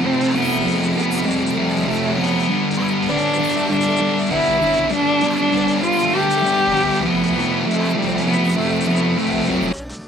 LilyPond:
<<
  \new Staff \with { instrumentName = "Cello" } { \time 4/4 \key g \mixolydian \tempo 4 = 99 c'8 b4 b8 g8 g8 a8 b8~ | b8 b8 d'4 d'4 e'4 | d'8. d'8. f'8 g'4. b8~ | b8 a8 g8 b8 a8 b8 a8 fis8 | }
  \new Staff \with { instrumentName = "Distorted electric guitar" } { \clef bass \time 4/4 \key g \mixolydian <f, c f a c'>8 <f, c f a c'>8 <f, c f a c'>8 <f, c f a c'>8 <f, c f a c'>8 <f, c f a c'>8 <f, c f a c'>8 <f, c f a c'>8 | <g, d g b d'>8 <g, d g b d'>8 <g, d g b d'>8 <g, d g b d'>8 <g, d g b d'>8 <g, d g b d'>8 <g, d g b d'>8 <g, d g b d'>8 | <g, d g b d'>8 <g, d g b d'>8 <g, d g b d'>8 <g, d g b d'>8 <g, d g b d'>8 <g, d g b d'>8 <g, d g b d'>8 <f, c f a c'>8 | <f, c f a c'>8 <f, c f a c'>8 <f, c f a c'>8 <f, c f a c'>8 <f, c f a c'>8 <f, c f a c'>8 <f, c f a c'>8 <f, c f a c'>8 | }
>>